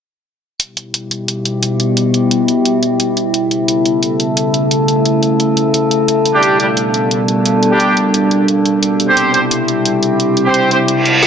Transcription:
0.60 B2 G3 E4 G4, closed hi-hat
0.77 closed hi-hat
0.94 closed hi-hat
1.11 closed hi-hat
1.28 closed hi-hat
1.45 closed hi-hat
1.63 closed hi-hat
1.80 closed hi-hat
1.97 closed hi-hat
2.14 closed hi-hat
2.31 closed hi-hat
2.48 closed hi-hat
2.65 closed hi-hat
2.83 closed hi-hat
3.00 closed hi-hat
3.17 closed hi-hat
3.34 C#3 A3 A4, closed hi-hat
3.51 closed hi-hat
3.68 closed hi-hat
3.85 closed hi-hat
4.03 closed hi-hat
4.20 closed hi-hat
4.37 closed hi-hat
4.54 closed hi-hat
4.71 closed hi-hat
4.88 closed hi-hat
5.06 closed hi-hat
5.23 closed hi-hat
5.40 closed hi-hat
5.57 closed hi-hat
5.74 closed hi-hat
5.91 closed hi-hat
6.08 B2 G3 D4, closed hi-hat
6.26 closed hi-hat
6.34 G3 D4 G4
6.43 closed hi-hat
6.60 G3 D4 G4, closed hi-hat
6.77 closed hi-hat
6.94 closed hi-hat
7.11 closed hi-hat
7.28 closed hi-hat
7.46 closed hi-hat
7.63 closed hi-hat
7.71 G3 D4 G4
7.80 closed hi-hat
7.97 closed hi-hat
8.14 closed hi-hat
8.31 closed hi-hat
8.48 closed hi-hat
8.66 closed hi-hat
8.83 C3 E4 G4, closed hi-hat
9.00 closed hi-hat
9.08 C4 G4 C5
9.17 closed hi-hat
9.34 C4 G4 C5, closed hi-hat
9.51 closed hi-hat
9.68 closed hi-hat
9.86 closed hi-hat
10.03 closed hi-hat
10.20 closed hi-hat
10.37 closed hi-hat
10.45 C4 G4 C5
10.54 closed hi-hat
10.71 C4 G4 C5, closed hi-hat
10.88 closed hi-hat, reverse cymbal
11.06 closed hi-hat
11.23 snare, closed hi-hat

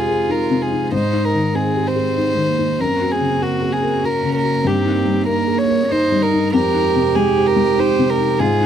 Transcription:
Already playing: F2 C3 G#3 D#4 F4 G4 G#4 C5
0.09 G#4
0.29 D#4 A#4
0.50 C3
0.62 G#4
0.72 D#4
0.92 G#2 D#4 C5
1.13 D#4
1.25 A#4
1.34 D#3
1.54 C4 G#4
1.75 G4
1.87 C5
1.96 G#4
2.17 D#4
2.33 D#3 G#3
2.48 A#3
2.59 D#4
2.78 F#2 A#3 C4 F#4 A#4
3.01 F#4
3.11 G#4
3.20 C#3
3.40 F#4 A#4
3.62 G#4
3.73 G#4
3.83 A#4
4.03 C#4 F#4 A#4
4.23 C#3
4.35 A#4
4.43 F#4
4.62 G2 C4 D#4
4.67 G4
4.85 D#4
5.05 G3
5.26 A#3 A#4
5.47 G#4
5.58 C#5
5.69 A#4
5.90 D#4 C5
6.12 G3
6.22 A#4
6.33 D#4
6.51 F2 G#3 G4 A#4 C5
6.74 D#4
6.95 C3
7.15 G#3 G#4
7.36 G4
7.47 A#4
7.56 G#3
7.78 D#4 C5
7.99 C3
8.10 A#4
8.18 D#4
8.39 G#2 F4 G#4
8.60 D#4

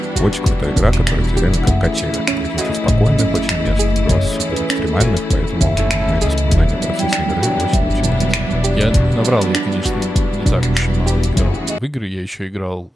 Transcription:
Already playing: E3 G3 B3 D4 E4 F#4 B4
0.03 shaker
0.13 G3 B3 F#4, kick, closed hi-hat, shaker
0.17 D4 F#4
0.33 closed hi-hat, shaker
0.46 kick, closed hi-hat, shaker
0.63 shaker
0.76 E1 D4, kick, closed hi-hat, shaker
0.93 finger snap, closed hi-hat, shaker
1.07 finger snap, closed hi-hat, shaker
1.24 shaker
1.37 G4, closed hi-hat, shaker
1.54 closed hi-hat, shaker
1.62 A3 F#5
1.66 F#1 A3 C#4 E4 E5, kick, closed hi-hat, shaker
1.70 G#4
1.84 shaker
1.97 closed hi-hat, shaker
2.14 closed hi-hat, shaker
2.27 C#4, finger snap, closed hi-hat, shaker
2.45 shaker
2.54 A3 C#4 F#4, closed hi-hat
2.58 E4 G#4 D#5, shaker
2.75 closed hi-hat, shaker
2.88 A1 D#5, kick, closed hi-hat, shaker
3.06 shaker
3.18 F#1 C#4, closed hi-hat, shaker
3.29 E5
3.35 closed hi-hat, shaker
3.49 D#5, finger snap, closed hi-hat, shaker
3.65 F#1, shaker
3.79 G#4, closed hi-hat, shaker
3.96 closed hi-hat, shaker
4.04 A3 C#4 D#5
4.09 F#1 E4 G#4 C#5, kick, closed hi-hat, shaker
4.27 shaker
4.40 closed hi-hat, shaker
4.50 B4
4.56 closed hi-hat, shaker
4.70 C#4 A4, finger snap, closed hi-hat, shaker
4.87 shaker
4.97 A3 C#4 F#4, kick, closed hi-hat
5.01 E4 G#5, shaker
5.17 closed hi-hat, shaker
5.30 kick, closed hi-hat, shaker
5.47 shaker
5.61 F#1 C#4 E5, kick, closed hi-hat, shaker
5.76 A3 C#4 E4 A4, finger snap, closed hi-hat, shaker
5.90 A3 C#4 E4 A4, finger snap, closed hi-hat, shaker
6.08 shaker
6.21 C#2 G#4 D#5, closed hi-hat, shaker
6.38 closed hi-hat, shaker
6.49 E1 G3 B3 D4 E5, kick, closed hi-hat, shaker
6.53 F#3 D4
6.69 shaker
6.82 closed hi-hat, shaker
6.99 G5, closed hi-hat, shaker
7.12 D4, finger snap, closed hi-hat, shaker
7.30 shaker
7.40 G3 B3 F#4 G5, closed hi-hat, shaker
7.44 F#3 D4
7.60 closed hi-hat, shaker
7.73 G1 E5, kick, closed hi-hat, shaker
7.91 shaker
8.03 E1 D4, closed hi-hat, shaker
8.20 closed hi-hat, shaker
8.34 finger snap, closed hi-hat, shaker
8.51 E1, shaker
8.64 G4 D5, closed hi-hat, shaker
8.81 closed hi-hat, shaker
8.90 E1 G3 B3, kick, closed hi-hat
8.95 D4 F#4, shaker
9.11 shaker
9.25 closed hi-hat, shaker
9.41 closed hi-hat, shaker
9.55 D4, finger snap, closed hi-hat, shaker
9.72 shaker
9.81 G3 B3 F#4, kick
9.86 D4 F#4, closed hi-hat, shaker
10.02 closed hi-hat, shaker
10.16 kick, closed hi-hat, shaker
10.33 shaker
10.46 E1 D4, kick, closed hi-hat, shaker
10.63 finger snap, closed hi-hat, shaker
10.77 finger snap, closed hi-hat, shaker
10.94 shaker
11.06 G4, closed hi-hat, shaker
11.23 closed hi-hat, shaker
11.33 F#1 E3 A3 C#4 F#4 G#4, kick, closed hi-hat
11.37 E4 G#4, shaker
11.54 shaker
11.67 D#5, closed hi-hat, shaker

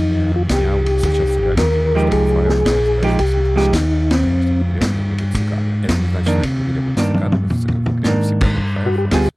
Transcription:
Already playing: F2 D#4
0.36 F4
0.49 C2 G4, kick, snare, hi-hat pedal, ride
0.86 ride
1.03 D2 G4, kick, ride
1.21 C2
1.40 G#1
1.57 D#2 A#4, kick, snare, hi-hat pedal, ride
1.95 F3 G#3 D#4 G4
2.11 C2 G#4, kick, ride
2.49 G#4, snare
2.65 A#1, kick, snare, hi-hat pedal, ride
3.02 F3 G#3 D#4 G4, ride
3.19 C2 G4, kick, ride
3.56 F3 G#3 D#4 G4, snare
3.73 D#2 D#4, kick, snare, hi-hat pedal, ride
4.11 C4, snare, ride
4.26 F2
4.81 G2, kick, snare, hi-hat pedal, ride
5.18 ride
5.34 G#2, kick, ride
5.88 F2, kick, snare, hi-hat pedal, ride
6.26 D#3 A#3 D4, ride
6.43 C3, kick, ride
6.96 G2 D#3 A#3 D4, snare, hi-hat pedal
7.14 high tom
7.32 high tom
7.50 A#2, floor tom
7.68 floor tom
7.86 floor tom
8.04 G#2 D#3 A#3 D4, snare, hi-hat pedal
8.41 kick, crash
8.57 G2, kick
8.86 F#4
8.98 G4
9.11 D2 G3 B3 F4 G4 G#4, kick, snare, hi-hat pedal, ride

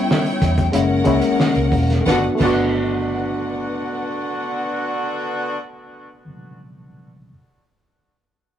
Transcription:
Already playing: G3 B3 C#4 E4 C#5 G5
0.11 snare
0.26 closed hi-hat
0.42 E2, kick, closed hi-hat
0.58 kick, closed hi-hat
0.72 F#1 G#3 A#3 C#4 E4 A#4 F#5, closed hi-hat
1.04 C#2 G#3 A#3 C#4 E4, kick, closed hi-hat
1.21 closed hi-hat
1.40 snare
1.55 C#2, closed hi-hat
1.72 E1, kick, open hi-hat
1.90 snare, closed hi-hat
2.01 A3 B3
2.06 G1 D3 B3 D4 F#4 B4 F#5, kick, snare
2.12 F#4
2.35 A3 B3
2.39 G1 D3 B3 D4 F#4 B4 F#5, kick, crash
2.46 F#4

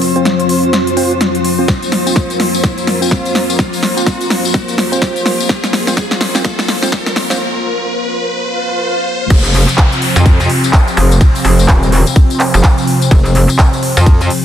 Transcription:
Already playing: F2 F3 C4 F4 C5 C6, riser
0.02 open hi-hat
0.16 C4 F4 C5, closed hi-hat
0.25 snare, closed hi-hat
0.40 closed hi-hat
0.49 open hi-hat
0.63 closed hi-hat
0.73 snare, closed hi-hat
0.87 closed hi-hat
0.97 C4 F4 C5, open hi-hat
1.11 closed hi-hat
1.21 snare, closed hi-hat
1.35 closed hi-hat
1.45 open hi-hat
1.59 C4 F4 C5
1.68 A#3, kick, snare, closed hi-hat, tambourine
1.82 closed hi-hat, tambourine
1.92 snare, open hi-hat
2.06 C4 F4 C5, closed hi-hat, tambourine
2.16 kick, snare, closed hi-hat
2.30 closed hi-hat, tambourine
2.40 snare, open hi-hat
2.54 tambourine
2.64 kick, snare, closed hi-hat, tambourine
2.78 closed hi-hat, tambourine
2.87 snare, open hi-hat
3.01 C4 F4 C5, tambourine
3.11 kick, snare, closed hi-hat
3.25 closed hi-hat, tambourine
3.35 snare, open hi-hat
3.50 tambourine
3.59 kick, snare, closed hi-hat, tambourine
3.73 open hi-hat, tambourine
3.83 snare, open hi-hat
3.97 C4 F4 C5, closed hi-hat, tambourine
4.06 kick, snare, closed hi-hat, tambourine
4.21 closed hi-hat, tambourine
4.30 snare, open hi-hat
4.45 closed hi-hat, tambourine
4.54 kick, snare, closed hi-hat
4.68 closed hi-hat, tambourine
4.78 snare, open hi-hat
4.92 C4 F4 C5, closed hi-hat, tambourine
5.02 kick, snare, closed hi-hat, tambourine
5.16 closed hi-hat, tambourine
5.26 snare, open hi-hat
5.40 tambourine
5.49 kick, snare, closed hi-hat, tambourine
5.64 snare, closed hi-hat, tambourine
5.73 snare, open hi-hat
5.87 C4 F4 C5, snare, tambourine
5.97 kick, snare, closed hi-hat, tambourine
6.11 snare, closed hi-hat, tambourine
6.21 snare, open hi-hat
6.35 C4 F4 C5, snare, tambourine
6.45 kick, snare, closed hi-hat, tambourine
6.59 snare, closed hi-hat, tambourine
6.68 snare, open hi-hat
6.83 C4 F4 C5, snare, tambourine
6.92 kick, snare, closed hi-hat
7.06 snare, closed hi-hat, tambourine
7.16 snare, open hi-hat
7.30 C4 F4 C5, snare, tambourine
8.35 swell
9.30 F1 C3 F3 C4, kick, closed hi-hat, crash, ride, tambourine, downlifter
9.45 closed hi-hat, tambourine
9.54 open hi-hat
9.68 closed hi-hat, tambourine
9.78 kick, clap, closed hi-hat, ride
9.92 closed hi-hat, tambourine
10.02 open hi-hat
10.16 F2, closed hi-hat, tambourine
10.26 kick, closed hi-hat, ride, tambourine
10.40 closed hi-hat, tambourine
10.50 open hi-hat
10.64 closed hi-hat, tambourine
10.73 kick, clap, closed hi-hat, ride
10.88 closed hi-hat, tambourine
10.97 F1, open hi-hat
11.11 closed hi-hat, tambourine
11.21 kick, closed hi-hat, ride, tambourine
11.35 open hi-hat, tambourine
11.45 F1, open hi-hat
11.59 closed hi-hat, tambourine
11.68 D#1, kick, clap, closed hi-hat, ride
11.83 closed hi-hat, tambourine
11.92 open hi-hat
12.07 closed hi-hat, tambourine
12.16 kick, closed hi-hat, ride, tambourine
12.30 closed hi-hat, tambourine
12.40 clap, open hi-hat
12.54 F1, closed hi-hat, tambourine
12.64 kick, clap, closed hi-hat, ride
12.78 closed hi-hat, tambourine
12.87 open hi-hat
13.02 closed hi-hat, tambourine
13.11 F1, kick, closed hi-hat, ride, tambourine
13.25 closed hi-hat, tambourine
13.35 open hi-hat
13.49 closed hi-hat, tambourine
13.59 kick, clap, closed hi-hat, ride
13.73 closed hi-hat, tambourine
13.83 open hi-hat
13.97 F2, closed hi-hat, tambourine
14.06 kick, closed hi-hat, ride, tambourine
14.21 closed hi-hat, tambourine
14.30 open hi-hat

